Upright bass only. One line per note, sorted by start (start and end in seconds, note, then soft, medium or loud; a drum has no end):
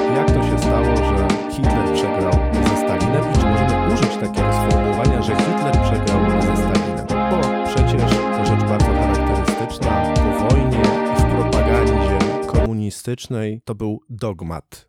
0.28 0.58 A#1 medium
0.62 1.22 C2 loud
1.52 muted upright bass stroke soft
1.64 1.94 D#2 medium
2.20 muted upright bass stroke soft
2.33 2.62 C2 medium
3.01 3.19 A#1 medium
3.35 3.94 F1 loud
4.25 muted upright bass stroke soft
4.37 4.67 G#1 medium
4.93 muted upright bass stroke soft
5.06 5.35 F1 medium
5.74 6.03 G1 medium
6.08 6.67 F1 loud
6.97 muted upright bass stroke soft
7.10 7.40 C2 medium
7.65 muted upright bass stroke soft
7.78 8.08 A#1 loud
8.46 8.65 G#1 loud
8.80 9.40 C2 loud
9.70 muted upright bass stroke soft
9.83 10.12 D#2 medium
10.38 muted upright bass stroke soft
10.51 10.81 C2 loud
11.19 11.49 A#1 medium
11.53 12.12 C2 loud
12.43 muted upright bass stroke soft
12.55 12.66 D#2 medium